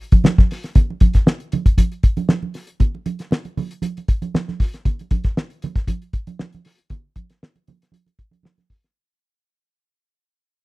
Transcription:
0.12 kick, closed hi-hat, high conga
0.24 snare, muted conga, high conga
0.38 kick, snare, muted conga, high conga
0.51 snare, open hi-hat
0.64 snare, closed hi-hat
0.75 kick, closed hi-hat, muted conga, low conga
0.90 muted conga
1.00 kick, closed hi-hat, high conga
1.14 kick, snare, closed hi-hat
1.26 snare, muted conga
1.40 closed hi-hat
1.52 closed hi-hat, high conga, low conga
1.66 kick, closed hi-hat
1.78 kick, closed hi-hat, muted conga, high conga
1.92 closed hi-hat
2.03 kick, closed hi-hat
2.17 closed hi-hat, high conga
2.29 snare, muted conga, high conga
2.43 muted conga, high conga
2.54 snare, open hi-hat
2.67 closed hi-hat
2.80 kick, closed hi-hat, low conga
2.95 muted conga
3.06 closed hi-hat, high conga
3.19 snare, closed hi-hat
3.31 snare, muted conga
3.45 closed hi-hat, muted conga
3.57 open hi-hat, high conga, low conga
3.71 closed hi-hat
3.82 closed hi-hat, muted conga, high conga
3.97 closed hi-hat, muted conga
4.08 kick, closed hi-hat
4.22 closed hi-hat, high conga
4.35 snare, muted conga, high conga
4.48 snare, muted conga, high conga
4.60 kick, snare, open hi-hat
4.74 snare, closed hi-hat
4.85 kick, closed hi-hat, muted conga, low conga
4.99 closed hi-hat, muted conga
5.11 kick, closed hi-hat, high conga
5.24 kick, snare, closed hi-hat
5.37 snare, muted conga
5.50 closed hi-hat
5.62 closed hi-hat, high conga, low conga
5.76 kick, snare, closed hi-hat
5.87 kick, closed hi-hat, muted conga, high conga
6.02 closed hi-hat
6.13 kick, closed hi-hat
6.27 closed hi-hat, high conga
6.39 snare, muted conga, high conga
6.53 closed hi-hat, muted conga, high conga
6.65 snare, open hi-hat
6.78 closed hi-hat
6.90 kick, closed hi-hat, muted conga, low conga
7.16 kick, closed hi-hat, high conga
7.30 snare, closed hi-hat
7.43 snare
7.56 closed hi-hat, muted conga
7.67 closed hi-hat, high conga, low conga
7.82 snare, closed hi-hat
7.92 closed hi-hat, high conga
8.06 closed hi-hat, muted conga
8.19 kick, closed hi-hat
8.31 closed hi-hat, high conga
8.43 snare, muted conga, high conga
8.58 snare, closed hi-hat, high conga
8.70 kick, snare, open hi-hat
8.84 snare

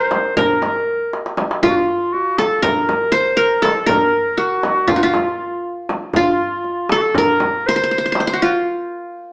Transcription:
Already playing: A#4 C5
0.11 darbuka tek, frame drum
0.37 A#4, darbuka dum, frame drum
0.62 darbuka tek, frame drum
0.76 darbuka ka
1.13 darbuka tek
1.26 darbuka ka
1.37 darbuka tek, frame drum
1.51 darbuka ka
1.63 F4, frame drum, darbuka dum
1.70 F#4
1.77 F4
2.13 F#4, darbuka ka
2.38 A4, darbuka tek, frame drum
2.62 A#4, darbuka dum, frame drum
2.89 darbuka tek, frame drum
3.12 C5
3.37 A#4
3.62 A4, darbuka tek, frame drum
3.86 A#4, darbuka dum, frame drum
4.37 F#4, darbuka ka
4.63 F#4, darbuka tek, frame drum
4.88 F4, darbuka dum, frame drum
4.95 D#4 F4 F#4
5.03 F4
5.14 darbuka tek, frame drum
5.89 darbuka tek, frame drum
6.13 F4, darbuka dum, frame drum
6.64 darbuka ka
6.89 A4, darbuka tek, frame drum
6.97 F#4
7.02 A4
7.15 A#4, darbuka dum, frame drum
7.40 darbuka tek, frame drum
7.67 C5
7.76 C5
7.84 C5
7.91 C5
7.98 C5
8.06 C5
8.12 C5, darbuka tek, frame drum
8.20 C5
8.27 C5
8.33 F#4
8.42 F4

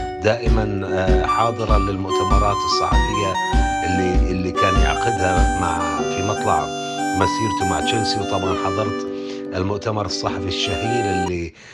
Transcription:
Already playing: D3 D4 F#4 F#5
0.26 F#4
0.46 D3 D4, kick
0.88 F#4
1.07 D3 F#4, kick
1.28 D6
1.48 B3
1.59 D4
1.69 D3 D6, kick
2.09 F#4 C6
2.30 D3 D6, kick
2.52 C6
2.71 F#4 D6
2.91 E3 A#5, kick
3.14 C6
3.31 F#3 A#5
3.52 G2 D4 G5, kick
3.93 B3
4.13 G2, kick
4.54 G4 D5
4.74 G2 F5, kick
4.96 G5
5.16 D4 G5
5.36 G2 B3, kick
5.76 D4 D5
5.96 G2 D3 B3 D4 G4 F5
6.38 B3 G5
6.57 G2 F5
6.99 D4 G5
7.19 G2 B5
7.60 G4 G5
7.80 G2 B3 G5
8.21 D4 F5
8.41 G2 G4 D5
8.85 B3
9.05 G2
9.46 D4
9.67 G2
10.09 G4
10.28 G2 B3
10.64 F5
10.68 D4
10.86 G2 G4 G5

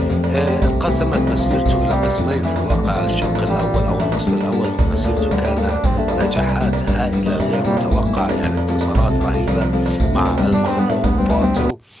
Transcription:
Already playing: A3 C4 G4
0.09 F2 F3, pandeiro, shaker, surdo
0.24 pandeiro, tamborim, shaker
0.35 D3, pandeiro
0.47 A3 C4 G4, pandeiro, tamborim, shaker
0.62 C2 C3, pandeiro, tamborim, shaker, surdo
0.76 pandeiro, shaker
0.87 C2 E3 A3 C4 G4, pandeiro, shaker
0.99 pandeiro, shaker
1.13 C2 F3 A3 C4 G4, pandeiro, tamborim, shaker, surdo
1.27 pandeiro, tamborim, shaker
1.38 F3, pandeiro, surdo
1.51 A3 C4 G4, pandeiro, tamborim, shaker
1.65 C2 C3, pandeiro, shaker, surdo
1.79 pandeiro, shaker
1.91 G3 A3 C4 G4, pandeiro, tamborim
2.03 pandeiro, tamborim, shaker
2.18 F2 E3 A3 D4, pandeiro, shaker, surdo
2.31 pandeiro, tamborim, shaker
2.43 E3 A3 D4, pandeiro, shaker
2.56 pandeiro, tamborim, shaker
2.70 A1 F2 D3, pandeiro, tamborim, shaker, surdo
2.84 E3 A3 D4, pandeiro, shaker
2.95 A1 F3, pandeiro, shaker
3.07 A3 D4, pandeiro, shaker
3.22 A1 F2, pandeiro, tamborim, shaker, surdo
3.35 pandeiro, tamborim, shaker
3.47 E3 G3 A3 D4, pandeiro, shaker
3.59 pandeiro, tamborim, shaker
3.74 A1 F2, pandeiro, shaker, surdo
3.88 E3 A3 D4, pandeiro, shaker
4.00 A3, pandeiro, tamborim
4.12 A#3 D4 A4, pandeiro, tamborim, shaker
4.26 G2 G3, pandeiro, shaker, surdo
4.41 pandeiro, tamborim, shaker
4.52 A#3 D4 A4, pandeiro
4.64 pandeiro, tamborim, shaker
4.79 D2 D3, pandeiro, tamborim, shaker, surdo
4.93 A2 A#3 D4 A4, pandeiro, shaker
5.04 D2 A#2, pandeiro, shaker
5.16 C#3 A#3 D4 A4, pandeiro, shaker
5.31 D2 D3 G3, pandeiro, tamborim, shaker, surdo
5.45 G3, pandeiro, tamborim, shaker
5.56 A#3 D4 A4, pandeiro, shaker
5.69 D4, pandeiro, tamborim, shaker
5.83 G2 D3 C4, pandeiro, shaker, surdo
5.96 A3 A#3 D4 A4, pandeiro, shaker
6.08 F3, pandeiro, tamborim
6.21 D3 G3 A#3 E4, pandeiro, tamborim, shaker
6.35 C2 C3 E3, pandeiro, shaker, surdo
6.49 pandeiro, tamborim, shaker
6.61 G3 A#3 E4, pandeiro
6.73 pandeiro, tamborim, shaker
6.87 G2, pandeiro, tamborim, shaker, surdo
7.01 G3 A#3 E4, pandeiro, shaker
7.13 G2, pandeiro
7.26 D#3 G3 A#3 E4, pandeiro, shaker
7.40 G2 C3 E3, pandeiro, tamborim, shaker, surdo
7.53 F3, pandeiro, tamborim, shaker
7.65 A#2 G3 A#3 E4, pandeiro
7.77 F3, pandeiro, tamborim, shaker
7.91 G2 A2 E3, pandeiro, shaker, surdo
8.05 G3 A#3 E4, pandeiro, shaker
8.17 G2, pandeiro, tamborim, shaker
8.29 C4 F4 A4, pandeiro, tamborim, shaker
8.43 F2 F3, pandeiro, shaker, surdo
8.57 pandeiro, tamborim, shaker
8.68 C4 F4 A4, pandeiro
8.81 pandeiro, tamborim, shaker
8.95 C2 C3, pandeiro, tamborim, shaker, surdo
9.09 C4 F4 A4, pandeiro, shaker
9.21 C2, pandeiro, shaker
9.33 C4 F4 A4, pandeiro, shaker
9.48 C2 F3, pandeiro, tamborim, shaker, surdo
9.61 pandeiro, tamborim, shaker
9.73 C4 F4 A4, pandeiro
9.86 pandeiro, tamborim, shaker
10.00 D2 C3, pandeiro, shaker, surdo
10.14 C4 F4 A4, pandeiro, shaker
10.25 pandeiro, tamborim
10.38 G3 B3 D4, pandeiro, tamborim, shaker
10.52 G2 D4, pandeiro, shaker, surdo
10.66 C4, pandeiro, tamborim, shaker
10.77 G3 B3 D4, pandeiro
10.90 A3, pandeiro, tamborim, shaker
11.03 D2 D3 B3, pandeiro, tamborim, shaker, surdo
11.18 G3 B3 C4 D4, pandeiro, shaker
11.30 D2 E4, pandeiro
11.42 G3 B3 C4 D4, pandeiro, shaker
11.56 D2 G2 B3, pandeiro, tamborim, shaker, surdo

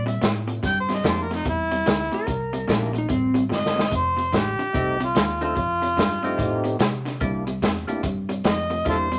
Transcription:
Already playing: A#2
0.06 C3 G3 E5, closed hi-hat
0.21 A2 C3 A3, snare, closed hi-hat
0.48 C3 A3, closed hi-hat
0.63 G2 C3 G3 G5, kick, snare, closed hi-hat
0.80 C5
0.89 C3 G3, snare, closed hi-hat
0.94 D#5
1.04 F2 C3 A3 A#3 D4 E4 G4, kick, snare, closed hi-hat
1.09 C5
1.22 A#4
1.31 C3 A3, snare, closed hi-hat
1.35 D#4
1.45 E2 C3 G3, kick, closed hi-hat
1.49 E4
1.71 C3 G3, closed hi-hat
1.86 D2 C3 A3, snare, closed hi-hat
2.12 C3 A3 A#4, muted fingered electric bass stroke, closed hi-hat
2.27 C2 C3 G3, kick, closed hi-hat
2.53 C3 G3, closed hi-hat
2.68 A#1 C3 A3 A#3 D4 E4 G4, kick, snare, closed hi-hat
2.93 C3 A3, closed hi-hat
2.98 D#4
3.09 A1 C3 G3 C4, kick, closed hi-hat
3.34 C3 G3, closed hi-hat
3.49 G1 C3 A3 D#5, snare
3.66 snare
3.76 C3 A3, snare
3.91 F1 F2 C3, kick, closed hi-hat
3.96 C5
4.17 F2 C3, closed hi-hat
4.33 A1 F2 D3, kick, snare, closed hi-hat
4.37 G4
4.59 F2 D3, muted fingered electric bass stroke, closed hi-hat
4.73 C2 F2 C3 A3 C4 D#4 G4, kick, closed hi-hat
5.00 F2 C3, closed hi-hat
5.05 F4
5.15 D#2 F2 D3, snare, closed hi-hat
5.41 F2 D3 A3 C4 D#4 F4 A4, closed hi-hat
5.56 F2 C3, kick, closed hi-hat
5.82 F2 C3, closed hi-hat
5.97 F2 G2 D3, kick, snare, closed hi-hat
6.23 F2 D3 A3 C4 D#4 G4, closed hi-hat
6.38 F2 A2 C3, kick, closed hi-hat
6.64 F2 C3, closed hi-hat
6.79 F2 C3 D3, snare, closed hi-hat
7.05 F2 D3, snare, closed hi-hat
7.20 C2 C3 G3 A#3 D4 E4 G4, kick, closed hi-hat
7.47 C3 G3, closed hi-hat
7.62 E2 C3 A3, kick, snare, closed hi-hat
7.87 C3 A3 A#3 D4 E4 G4, muted fingered electric bass stroke, closed hi-hat
8.03 G2 C3 G3, kick, closed hi-hat
8.29 C3 G3, closed hi-hat
8.44 F2 C3 A3 D#5, snare, closed hi-hat
8.70 C3 A3, closed hi-hat
8.85 E2 C3 G3 A#3 D4 E4 G4, kick, closed hi-hat
8.89 F4 A4 C5
9.12 C3 G3, closed hi-hat

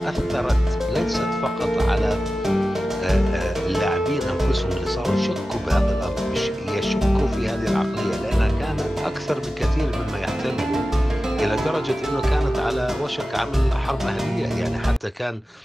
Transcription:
Already playing: F3 F4
0.02 pandeiro, maracas
0.15 C4 D4 A4, pandeiro, tamborim, maracas
0.30 A2, pandeiro, tamborim, maracas, surdo
0.49 F3 C4 D4 A4, pandeiro, maracas, surdo
0.67 pandeiro, tamborim, maracas
0.80 C5, pandeiro, maracas, surdo
0.95 A2 A#3 D4 A4 A#4, pandeiro, tamborim, maracas
1.14 F3 A4, pandeiro, tamborim, maracas, surdo
1.32 pandeiro, maracas
1.46 pandeiro, tamborim
1.59 F3 A#3 D4 A4 A#4, pandeiro, maracas, surdo
1.79 F3, pandeiro, tamborim, maracas, surdo
1.97 A#3 D4 A4, pandeiro, tamborim, maracas, surdo
2.10 A4, pandeiro, tamborim, maracas
2.26 pandeiro, maracas, surdo
2.44 G2 F3 G3 A#3 D4 G4, pandeiro, tamborim, maracas, surdo
2.62 pandeiro, maracas
2.75 F3 A#3 D4 A#4, pandeiro, tamborim, maracas
2.90 D3, pandeiro, tamborim, maracas, surdo
3.09 D3 F3 G3 A#3 D4 A4, pandeiro, maracas, surdo
3.26 pandeiro, tamborim, maracas
3.40 C5, pandeiro, maracas, surdo
3.55 E3 A3 C4 A#4, pandeiro, tamborim, maracas
3.75 F2 F3 A4, pandeiro, tamborim, maracas, surdo
3.92 pandeiro, maracas
4.06 pandeiro, tamborim, maracas
4.20 C3 E3 A3 C4 C5, pandeiro, maracas, surdo
4.40 C3 F#3 A4, pandeiro, tamborim, maracas, surdo
4.57 E3 C4 A#4, pandeiro, tamborim, maracas, surdo
4.71 pandeiro, tamborim, maracas
4.86 A4, pandeiro, maracas, surdo
5.05 G2 F3 G3 A#3 D4 C5, pandeiro, tamborim, maracas, surdo
5.22 pandeiro, maracas
5.36 F3 A#3 D4, pandeiro, tamborim, maracas
5.51 D3, pandeiro, tamborim, maracas, surdo
5.70 D3 F3 G3 A#3 D4 D5, pandeiro, maracas, surdo
5.88 pandeiro, tamborim, maracas
6.02 C5, pandeiro, maracas, surdo
6.16 D3 G3 A#3 E4, pandeiro, tamborim, maracas
6.35 C3 A#4, pandeiro, tamborim, maracas, surdo
6.54 pandeiro, maracas
6.67 A4, pandeiro, tamborim, maracas
6.82 G3 A#3 E4, pandeiro, maracas, surdo
7.01 G2 G3 G4, pandeiro, tamborim, maracas, surdo
7.18 G3 A#3 E4, pandeiro, tamborim, maracas, surdo
7.32 E4, pandeiro, tamborim, maracas
7.48 pandeiro, maracas, surdo
7.66 C3 G3, pandeiro, tamborim, maracas, surdo
7.84 pandeiro, maracas
7.97 G3 A#3 E4 F4, pandeiro, tamborim, maracas
8.13 pandeiro, tamborim, maracas, surdo
8.31 G2 E3 G3 A#3 E4, pandeiro, maracas, surdo
8.49 pandeiro, tamborim, maracas
8.62 D3, pandeiro, surdo
8.78 C4 F4 A4, pandeiro, tamborim, maracas
8.96 D3, pandeiro, tamborim, low agogo, maracas, surdo
9.14 pandeiro, maracas
9.28 A3 C4 F4, pandeiro, tamborim, maracas
9.43 pandeiro, maracas, surdo
9.62 A2 D3, pandeiro, tamborim, high agogo, maracas, surdo
9.80 pandeiro, tamborim, maracas, surdo
9.93 A3 C4 D4 F4, pandeiro, tamborim, high agogo
10.08 B3, pandeiro, maracas, surdo
10.27 A2 D3 A3 C4 F4, pandeiro, tamborim, low agogo, maracas, surdo
10.39 A#3
10.45 pandeiro, maracas
10.50 C4
10.58 D4, pandeiro, tamborim, low agogo, maracas
10.73 A3 A#3 C4 F4, pandeiro, tamborim, maracas, surdo
10.92 A2 D3 A3, pandeiro, high agogo, maracas, surdo
11.10 A#3, pandeiro, tamborim, maracas
11.24 A3 C4 F4, pandeiro, high agogo, surdo
11.38 A3 D4 E4 F4, pandeiro, tamborim, maracas
11.57 C3 E4, pandeiro, tamborim, low agogo, maracas, surdo
11.75 F4, pandeiro, maracas
11.89 A3 E4 F4 G4, pandeiro, tamborim
12.04 A4, pandeiro, maracas, surdo
12.23 C3 G4, pandeiro, tamborim, high agogo, maracas, surdo
12.41 pandeiro, tamborim, maracas, surdo
12.55 A3 E4 F4, pandeiro, tamborim, high agogo, maracas
12.70 pandeiro, maracas, surdo
12.88 C3 A3 E4 F4, pandeiro, tamborim, low agogo, maracas, surdo
13.07 pandeiro, maracas
13.20 A3 E4 F4, pandeiro, tamborim, low agogo, maracas
13.35 A3 E4 F4, pandeiro, tamborim, maracas, surdo
13.53 C3, pandeiro, high agogo, maracas, surdo
13.71 pandeiro, tamborim, maracas
13.85 A3 E4 F4, pandeiro, high agogo
14.00 G3 D4 F4, pandeiro, tamborim, maracas
14.19 A#2, pandeiro, tamborim, low agogo, maracas, surdo
14.37 pandeiro, maracas
14.50 G3 D4 F4, pandeiro, tamborim, maracas
14.65 pandeiro, maracas, surdo
14.84 A#2 F3, pandeiro, tamborim, high agogo, maracas, surdo

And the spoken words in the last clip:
أثرت ليست فقط على آه، آه، اللاعبين أنفسهم اللي صاروا يشكوا بهذا الأمر يشكوا في هذه العقلية لأنها كانت أكثر بكثير مما يحتملوا إلى درجة إنه كانت على وشك عمل حرب أهلية. يعني حتى كان